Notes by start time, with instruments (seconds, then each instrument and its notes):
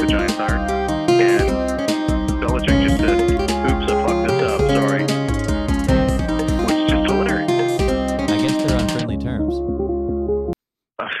Already playing: synth pluck C3 G3, steel-string acoustic guitar D#4, harmonium D#4 G4 C5 G5, soft synth lead D#5
0.08 808-style bass C2, synth pluck C4, kick, closed hi-hat
0.19 steel-string acoustic guitar F4
0.28 steel-string acoustic guitar D#4, soft synth lead G5, cross-stick, snare, closed hi-hat
0.48 808-style bass C2, synth pluck C4, soft synth lead F5, kick, closed hi-hat
0.68 synth pluck G3, steel-string acoustic guitar G4, closed hi-hat
0.88 synth pluck D#3, steel-string acoustic guitar D#4, closed hi-hat
1.08 synth pluck C3, steel-string acoustic guitar F4, closed hi-hat
1.19 cross-stick
1.28 soft synth lead D#5, open hi-hat
1.39 808-style bass C2, steel-string acoustic guitar G4, kick, snare
1.48 synth pluck G3, steel-string acoustic guitar C4, closed hi-hat
1.68 synth pluck C4, closed hi-hat
1.79 steel-string acoustic guitar C#4
1.88 steel-string acoustic guitar D#4, snare, closed hi-hat
2.09 808-style bass C2, synth pluck C4, kick, closed hi-hat
2.28 808-style bass C2, synth pluck G3, kick, closed hi-hat
2.48 808-style bass C2, synth pluck D#3, kick, closed hi-hat
2.59 closed hi-hat
2.68 string section C#2 G#2 F3, 808-style bass C#2, synth pluck C#3, harmonium G#3 C#4 F4 F5, steel-string acoustic guitar C#4, kick, closed hi-hat
2.88 808-style bass C#2, soft synth lead F5, kick, open hi-hat
2.99 steel-string acoustic guitar D#4, kick
3.08 synth pluck G#3, steel-string acoustic guitar F4, closed hi-hat
3.19 cross-stick, closed hi-hat
3.28 808-style bass C#2, synth pluck C#4, kick, closed hi-hat
3.39 steel-string acoustic guitar G4
3.48 steel-string acoustic guitar F4, soft synth lead G#5, cross-stick, snare, closed hi-hat
3.68 808-style bass C#2, synth pluck C#4, soft synth lead G5, kick, closed hi-hat
3.88 synth pluck G#3, steel-string acoustic guitar G#4, closed hi-hat
4.08 synth pluck F3, steel-string acoustic guitar F4, closed hi-hat
4.28 808-style bass C#3, synth pluck C#3, steel-string acoustic guitar G4, closed hi-hat
4.39 cross-stick
4.44 808-style bass C#2
4.48 soft synth lead F5, open hi-hat
4.59 808-style bass C#3, steel-string acoustic guitar G#4, kick
4.69 synth pluck G#3, steel-string acoustic guitar C#4, closed hi-hat
4.75 closed hi-hat
4.82 closed hi-hat
4.88 synth pluck C#4, closed hi-hat
4.99 steel-string acoustic guitar D#4
5.08 steel-string acoustic guitar C#4, soft synth lead D#5, snare, closed hi-hat
5.28 808-style bass G#2, synth pluck C#4, soft synth lead C#5, kick, closed hi-hat
5.34 closed hi-hat
5.39 closed hi-hat
5.44 closed hi-hat
5.48 808-style bass C#2, synth pluck G#3, steel-string acoustic guitar D#4, kick, closed hi-hat
5.68 808-style bass C#2, synth pluck F3, steel-string acoustic guitar C#4, kick, closed hi-hat
5.74 closed hi-hat
5.79 closed hi-hat
5.84 closed hi-hat
5.88 string section C2 G2 D#3, 808-style bass C2, synth pluck C3, steel-string acoustic guitar C4, harmonium D#4 G4 C5 G5, kick, closed hi-hat
6.08 808-style bass C2, soft synth lead D#5, kick, open hi-hat
6.19 808-style bass A#1, steel-string acoustic guitar C#4, kick
6.28 synth pluck G3, steel-string acoustic guitar D#4, closed hi-hat
6.39 cross-stick, closed hi-hat
6.48 808-style bass C2, synth pluck C4, kick, closed hi-hat
6.59 steel-string acoustic guitar F4
6.68 steel-string acoustic guitar D#4, soft synth lead G5, cross-stick, snare, closed hi-hat
6.88 808-style bass C2, synth pluck C4, soft synth lead F5, kick, closed hi-hat
7.08 synth pluck G3, steel-string acoustic guitar G4, closed hi-hat
7.29 synth pluck D#3, steel-string acoustic guitar D#4, closed hi-hat
7.48 synth pluck C3, steel-string acoustic guitar F4, closed hi-hat
7.59 cross-stick
7.68 soft synth lead D#5, open hi-hat
7.79 808-style bass C2, steel-string acoustic guitar G4, kick, snare
7.88 synth pluck G3, steel-string acoustic guitar C4, closed hi-hat
8.08 synth pluck C4, closed hi-hat
8.19 steel-string acoustic guitar C#4
8.28 steel-string acoustic guitar D#4, snare, closed hi-hat
8.39 snare
8.48 synth pluck C4, snare, closed hi-hat
8.59 snare
8.68 808-style bass C2, synth pluck G3, kick, snare, closed hi-hat
8.79 snare
8.88 synth pluck D#3, snare, closed hi-hat
8.99 snare, closed hi-hat
9.08 808-style bass C#2, synth pluck C#3, harmonium G#3 F4 C#5 F5, steel-string acoustic guitar C#4
9.28 808-style bass C#2
9.39 steel-string acoustic guitar D#4
9.48 synth pluck G#3, steel-string acoustic guitar F4
9.68 808-style bass C#2, synth pluck C#4
9.79 steel-string acoustic guitar G4
9.89 steel-string acoustic guitar F4
10.09 808-style bass C#2, synth pluck C#4
10.28 synth pluck G#3, steel-string acoustic guitar G#4, closed hi-hat
10.48 synth pluck F3, steel-string acoustic guitar F4